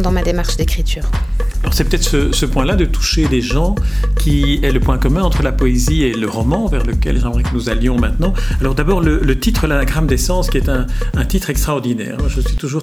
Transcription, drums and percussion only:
0.09 kick, shaker
0.22 cross-stick
0.35 shaker
0.48 cross-stick, shaker
0.61 kick, shaker
0.88 shaker
1.02 shaker
1.13 kick, clap, shaker
1.40 cross-stick, shaker
1.54 shaker
1.66 kick, cross-stick, shaker
1.92 shaker
2.06 cross-stick, shaker
2.19 kick, shaker
2.33 cross-stick
2.46 shaker
2.59 cross-stick, shaker
2.72 kick, shaker
2.99 shaker
3.12 shaker
3.24 kick, clap, shaker
3.50 cross-stick, shaker
3.64 shaker
3.77 kick, cross-stick, shaker
4.03 cross-stick, shaker
4.17 cross-stick, shaker
4.30 kick, shaker
4.43 cross-stick
4.56 shaker
4.69 cross-stick, shaker
4.82 kick, shaker
5.09 shaker
5.23 shaker
5.34 kick, clap, shaker
5.61 cross-stick, shaker
5.75 shaker
5.87 kick, cross-stick, shaker
6.13 cross-stick, shaker
6.27 cross-stick, shaker
6.40 kick, shaker
6.54 cross-stick
6.67 shaker
6.80 cross-stick, shaker
6.93 kick, shaker
7.20 shaker
7.33 shaker
7.45 kick, clap, shaker
7.71 cross-stick, shaker
7.85 shaker
7.98 kick, cross-stick, shaker
8.24 cross-stick, shaker
8.38 cross-stick, shaker
8.51 kick, shaker
8.64 cross-stick
8.77 shaker
8.91 cross-stick, shaker
9.03 kick, shaker
9.30 shaker
9.44 shaker
9.55 kick, clap, shaker
9.82 cross-stick, shaker
9.96 shaker
10.09 kick, cross-stick, shaker
10.34 shaker
10.49 cross-stick, shaker
10.61 kick, shaker
10.75 cross-stick
10.88 shaker
11.01 cross-stick, shaker
11.14 kick, shaker
11.41 shaker
11.54 shaker
12.19 kick, cross-stick, crash
12.46 cross-stick

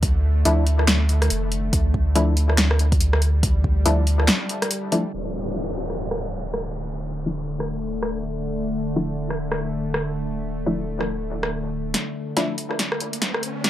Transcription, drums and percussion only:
0.03 kick, closed hi-hat
0.45 closed hi-hat
0.67 closed hi-hat
0.79 cross-stick
0.88 snare, clap, closed hi-hat
1.09 closed hi-hat
1.22 cross-stick, closed hi-hat
1.30 closed hi-hat
1.52 closed hi-hat
1.73 kick, closed hi-hat
1.94 kick
2.16 closed hi-hat
2.37 closed hi-hat
2.50 cross-stick
2.58 snare, clap, closed hi-hat
2.71 cross-stick
2.79 closed hi-hat
2.92 kick, closed hi-hat
3.01 closed hi-hat
3.13 cross-stick
3.22 closed hi-hat
3.43 kick, closed hi-hat
3.64 kick
3.86 closed hi-hat
4.07 closed hi-hat
4.20 cross-stick
4.28 snare, clap, closed hi-hat
4.49 closed hi-hat
4.62 cross-stick, closed hi-hat
4.71 closed hi-hat
4.92 closed hi-hat
5.90 cross-stick
6.11 cross-stick
6.54 cross-stick
7.60 cross-stick
8.03 cross-stick
9.30 cross-stick
9.52 cross-stick
9.94 cross-stick
11.01 cross-stick
11.43 cross-stick
11.94 snare, closed hi-hat
12.37 snare, closed hi-hat
12.58 closed hi-hat
12.71 cross-stick
12.79 snare, closed hi-hat
12.92 cross-stick
13.00 closed hi-hat
13.13 closed hi-hat
13.22 snare, closed hi-hat
13.34 cross-stick
13.43 closed hi-hat
13.64 snare, closed hi-hat

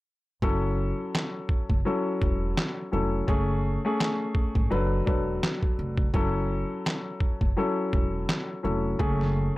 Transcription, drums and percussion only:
0.42 kick
1.15 snare, clap
1.49 kick
1.70 kick
2.22 kick
2.57 snare, clap
3.28 kick
4.00 snare, clap
4.35 kick
4.55 kick
5.07 kick
5.43 snare, clap
5.63 kick
5.98 kick
6.14 kick
6.86 snare, clap
7.20 kick
7.41 kick
7.93 kick
8.29 snare, clap
8.99 kick
9.21 snare

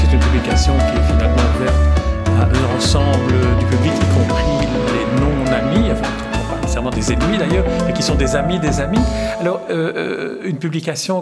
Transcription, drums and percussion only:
0.22 clap, closed hi-hat
0.51 kick, closed hi-hat
0.80 closed hi-hat
1.09 kick, closed hi-hat
1.39 clap, closed hi-hat
1.68 open hi-hat
1.97 kick, closed hi-hat
2.26 closed hi-hat
2.42 kick
2.55 clap, closed hi-hat
2.84 kick, closed hi-hat
3.13 closed hi-hat
3.42 kick, closed hi-hat
3.72 snare, closed hi-hat
3.81 snare
3.91 snare
4.01 snare, open hi-hat
4.11 snare
4.20 snare
4.30 kick, closed hi-hat
4.59 closed hi-hat
4.88 clap, closed hi-hat
5.17 kick, closed hi-hat
5.47 closed hi-hat
5.75 kick, closed hi-hat
6.05 clap, closed hi-hat
6.34 open hi-hat
6.63 kick, closed hi-hat
6.92 closed hi-hat
7.08 kick
7.21 clap, closed hi-hat
7.50 kick, closed hi-hat
7.80 closed hi-hat
8.08 kick, closed hi-hat
8.96 kick, crash

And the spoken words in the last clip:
c'est une publication qui est finalement ouverte à l'ensemble du public, y compris les non-amis, enfin qui ne sont pas nécessairement des ennemis d'ailleurs, mais qui sont des amis des amis. Alors euh, euh, une publication